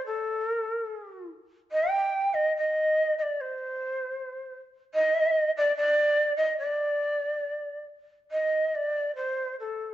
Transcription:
0.05 A4
0.48 A#4
0.60 A4
0.72 A#4
0.84 A4
1.71 G5
2.33 D#5
2.57 D#5
3.18 D#5
3.22 D5
3.40 C5
4.94 D#5
5.56 D5
5.76 D5
6.36 D#5
6.58 D5
8.31 D#5
8.75 D5
9.15 C5
9.59 A4

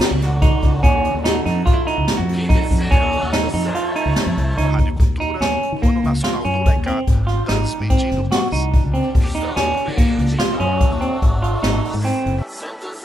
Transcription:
0.01 snare, closed hi-hat
0.11 C#2
0.22 snare, closed hi-hat
0.42 D#4, kick, closed hi-hat
0.63 C#2, kick, closed hi-hat
0.83 D#2 C#4, kick, closed hi-hat
1.05 closed hi-hat
1.14 D#2
1.24 D#4, snare, closed hi-hat
1.46 F2 D#4, snare, closed hi-hat
1.66 F4, kick, closed hi-hat
1.87 D#4, closed hi-hat
1.98 C#2
2.08 snare, closed hi-hat
2.19 F2
2.29 closed hi-hat
2.49 D#4, kick, closed hi-hat
2.71 F2, kick, closed hi-hat
2.91 D#2 C#4, kick, closed hi-hat
3.13 closed hi-hat
3.23 D#2
3.33 D#4, snare, closed hi-hat
3.54 F2 D#4, closed hi-hat
3.75 F4, closed hi-hat
3.96 D#4, closed hi-hat
4.06 C#2
4.16 snare, closed hi-hat
4.26 F2
4.37 C2, closed hi-hat
4.58 C#2 D#4, closed hi-hat
4.79 D#2, kick, closed hi-hat
5.00 D#2, kick, closed hi-hat
5.20 D#4, closed hi-hat
5.40 D#2 C#4, snare, closed hi-hat
5.63 closed hi-hat
5.72 D#3
5.82 A#3, kick, closed hi-hat
6.04 C#2, closed hi-hat
6.24 F4, snare, closed hi-hat
6.45 F#2 C#4, closed hi-hat
6.66 kick, closed hi-hat
6.76 D#2
6.86 C4, closed hi-hat
7.07 G#1, kick, closed hi-hat
7.27 F4, snare, closed hi-hat
7.48 G#1 D#4, snare, closed hi-hat
7.70 closed hi-hat
7.80 G#2
7.90 C4, kick, closed hi-hat
8.11 F#1, snare, closed hi-hat
8.32 F#4, snare, closed hi-hat
8.52 C2 D#4, closed hi-hat
8.74 kick, closed hi-hat
8.83 C#2
8.94 C4, closed hi-hat
9.15 D#2, kick, closed hi-hat
9.35 D#4, closed hi-hat
9.56 D#2 C#4, snare, closed hi-hat
9.77 closed hi-hat
9.88 D#3
9.97 A#3, kick, closed hi-hat
10.18 C#2, closed hi-hat
10.39 F4, snare, closed hi-hat
10.60 F#2 C#4, closed hi-hat
10.81 kick, closed hi-hat
10.91 D#2
11.01 C4, closed hi-hat
11.22 G#1, kick, closed hi-hat
11.42 F4, closed hi-hat
11.63 G#1 D#4, snare, closed hi-hat
11.85 closed hi-hat
11.94 G#2
12.05 C4, closed hi-hat
12.26 F#1, closed hi-hat

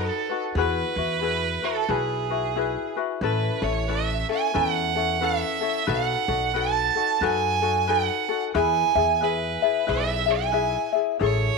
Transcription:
Already playing: D#4 F#4 A4 B4
0.30 D#4 F#4 B4
0.55 E2 E4 F#4 G#4 B4
0.96 E2 E4 F#4 B4
1.21 E4 F#4 G#4 B4
1.62 E4 F#4 A4 B4
1.88 B1 E4 F#4 G#4 B4
2.30 E4 F#4 B4
2.56 E4 F#4 G#4 B4
2.97 E4 F#4 B4
3.21 A1 C#4 E4 A4 B4
3.62 A1 C#4 E4 A4 C#5
3.88 C#4 E4 A4 B4 E5
4.29 C#4 E4 A4 G#5
4.54 E2 C#4 E4 A4 B4 F#5
4.95 C#4 E4 A4
5.21 C#4 E4 A4 B4 E5
5.61 C#4 E4 A4
5.87 B1 D#4 F#4 A4 B4 F#5
6.28 B1 D#4 F#4 A4
6.54 D#4 F#4 A4 B4 A5
6.95 D#4 F#4 A4
7.21 F#2 D#4 F#4 A4 B4 G#5
7.62 D#4 F#4 A4
7.87 D#4 F#4 A4 B4 F#5
8.29 D#4 F#4 A4
8.54 E2 E4 G#4 B4 E5 G#5
8.95 E2 E4 G#4 E5
9.21 E4 G#4 B4 E5
9.62 E4 G#4 E5
9.87 B1 E4 G#4 B4 E5
10.26 E4 G#4 E5
10.30 G#5
10.52 E4 G#4 B4 E5
10.93 E4 G#4 E5
11.19 A1 E4 G#4 A4 C#5

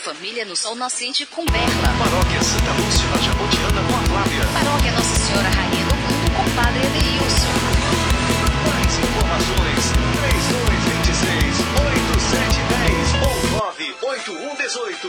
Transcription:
1.48 E1 E2 B2 E3 G#3 B3 E4, kick, ride
1.67 E1, snare
1.84 E1 E2 B2 E3 G#3 B3 E4, kick, ride
2.02 E1 E2 B2 E3 G#3 B3 E4, snare
2.20 E1 E2 B2 E3 G#3 B3 E4, kick, ride
2.41 E1, snare
2.57 C#2 E2 B2 E3 G#3 B3 E4, kick, ride
2.76 B1 E2 B2 E3 G#3 B3 E4, snare
2.94 E1 E2 B2 E3 G#3 B3 E4, kick, ride
3.15 E1, snare
3.31 B1 E2 B2 E3 G#3 B3 E4, kick, ride
3.50 E1 E2 B2 E3 G#3 B3 E4, snare
3.54 E3
3.67 E1 E2 B2 E3 G#3 B3 E4, kick, ride
3.88 E1, snare
4.05 G#1 E2 B2 E3 G#3 B3 E4, kick, ride
4.22 A1 A2 E3 A3 C#4 E4, snare
4.41 A1 A2 E3 A3 C#4 E4, kick, crash
4.61 A1, snare
4.78 A1 A2 E3 A3 C#4 E4, kick, ride
4.96 A1 A2 E3 A3 C#4 E4, snare
5.15 A1 A2 E3 A3 C#4 E4, kick, ride
5.34 A1, snare
5.52 F#2 A2 E3 A3 C#4 E4, kick, ride
5.70 E2 A2 E3 A3 C#4 E4, snare
5.89 A1 A2 E3 A3 C#4 E4, kick, ride
6.08 A1, snare
6.26 E1 A2 E3 A3 C#4 E4, kick, ride
6.44 A1 A2 E3 A3 C#4 E4, snare
6.62 A1 A2 E3 A3 C#4 E4, kick, ride
6.82 A1, snare
6.99 E2 A2 E3 A3 C#4 E4, kick, snare
7.18 F#1 A2 E3 A3 C#4 E4, snare
7.35 E1 E2 B2 E3 G#3 B3 E4, kick, crash
7.55 E1, snare
7.72 E1 E2 B2 E3 G#3 B3 E4, kick, ride
7.91 E1 E2 B2 E3 G#3 B3 E4, snare
8.10 E1 E2 B2 E3 G#3 B3 E4, kick, ride
8.28 E1, snare
8.47 C#2 E2 B2 E3 G#3 B3 E4, kick, ride
8.65 B1 E2 B2 E3 G#3 B3 E4, snare
8.83 E1 E2 B2 E3 G#3 B3 E4, kick, ride
9.03 E1, snare
9.20 B1 E2 B2 E3 G#3 B3 E4, kick, ride
9.38 E1 E2 B2 E3 G#3 B3 E4, snare
9.56 E1 E2 B2 E3 G#3 B3 E4, kick, ride
9.76 E1, snare
9.94 B1 E2 B2 E3 G#3 B3 E4, kick, ride
10.11 A1 A2 E3 A3 C#4 E4, snare
10.30 A1 A2 E3 A3 C#4 E4, kick, crash
10.49 A1, snare
10.65 A1 A2 E3 A3 C#4 E4, kick, ride
10.84 A1 A2 E3 A3 C#4 E4, snare
11.03 A1 A2 E3 A3 C#4 E4, kick, ride
11.23 A1, snare
11.40 F#2 A2 E3 A3 C#4 E4, kick, ride
11.58 E2 A2 E3 A3 C#4 E4, snare
11.76 A1 A2 E3 A3 C#4 E4, kick, ride
11.96 A1, snare
12.13 E1 A2 E3 A3 C#4 E4, kick, ride
12.31 A1 A2 E3 A3 C#4 E4, snare
12.49 A1 A2 E3 A3 C#4 E4, kick, ride
12.69 A1, snare
12.85 E2 A2 E3 A3 C#4 E4 B4, kick, snare
13.04 D#2 A2 E3 A3 C#4 E4, floor tom
13.14 C#5
13.22 E1 E2 B2 E3 B4, kick, crash
13.41 E1 E2 B2, snare

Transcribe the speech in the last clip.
Família, no Sol Nascente com Berla. Paróquia Santa Lúcia, na Jabotiana, com a Flávia. Paróquia Nossa Senhora Rainha do Mundo com o Padre Edeilson. Mais informações: 3226 8710 ou 98118